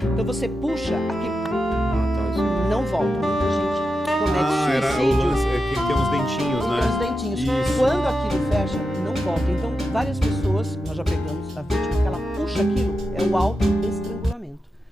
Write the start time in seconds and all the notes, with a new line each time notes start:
Already playing: C#4
0.00 A#1 A#2 G3 C#4 F4
0.21 A#1
0.68 C4
0.84 F2 F3 A3 E4 G4
1.10 E4
1.50 C2 A3 F4 G4
1.71 C2 C3
1.93 C2 E4
2.35 G#3 D4 G4
2.56 A#1 A#2
2.79 C4
2.98 G#3 A#3 D4 G4
3.19 F2 D4
3.40 F2 G#3 D4 G4
3.62 F2
4.07 D#4
4.26 D#2 D#3 A#3 D4 G4, kick, cross-stick, closed hi-hat
4.47 G4, closed hi-hat
4.69 closed hi-hat
4.89 A#1 A#3 D4 G#4, kick, cross-stick, closed hi-hat
5.11 A#1 A#2, kick, closed hi-hat
5.32 A#1 A#3 D4 G4, closed hi-hat
5.53 closed hi-hat
5.74 B3 F4, kick, cross-stick, closed hi-hat
5.95 G2 G3, kick, closed hi-hat
6.18 D#4, closed hi-hat
6.39 B3 D4 F4 G#4, cross-stick, closed hi-hat
6.60 D2 F4, kick, closed hi-hat
6.81 D2 D3 B3 F4 G#4, kick, cross-stick, closed hi-hat
7.01 D2, closed hi-hat
7.23 closed hi-hat
7.45 C4, kick, closed hi-hat
7.66 C2 C3 D#3 A#3 D4, kick, cross-stick, closed hi-hat
7.87 D4, closed hi-hat
8.08 closed hi-hat
8.30 G2 D#3 A#3 C4 D4, kick, cross-stick, closed hi-hat
8.51 G2, kick, closed hi-hat
8.72 G2 D#3 A#3 D4, closed hi-hat
8.94 closed hi-hat
9.15 D#3 A#3 D4, kick, cross-stick, closed hi-hat
9.36 C2 C3, kick, closed hi-hat
9.58 closed hi-hat
9.79 D#3 A#3 D4, cross-stick, closed hi-hat
10.00 G2, kick, closed hi-hat
10.21 G2 D#3 A#3 D4, kick, cross-stick, closed hi-hat
10.43 G2, closed hi-hat
10.64 closed hi-hat
10.85 kick, closed hi-hat
11.06 F2 F3 A#3 D#4 G#4, kick, cross-stick, closed hi-hat
11.27 closed hi-hat
11.49 closed hi-hat
11.70 A#3 D#4 G#4, kick, cross-stick, closed hi-hat
11.91 C2 C3 G#3, kick, closed hi-hat
12.12 C2 A#3, closed hi-hat
12.34 G#3, closed hi-hat
12.55 F2 G#3 D4 G4, cross-stick, closed hi-hat
12.76 A#1 A#2, kick, closed hi-hat
12.98 closed hi-hat
13.17 G#3 D4 G4, cross-stick, closed hi-hat
13.40 kick, closed hi-hat
13.60 F2 F3 G#3 D4 G4, kick, cross-stick, closed hi-hat
13.82 F2, closed hi-hat
14.04 closed hi-hat
14.24 A#1, kick, closed hi-hat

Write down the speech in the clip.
Então você puxa, aquilo Ah, tá. Isso aí. não volta. Muita gente comete Ah, era o suicídio. lance. É porque ele tem uns dentinhos, Ele né? tem os dentinhos. Isso. Quando aquilo fecha, não volta. Então, várias pessoas, nós já pegamos a vítima, que ela puxa aquilo, é o auto-estrangulamento.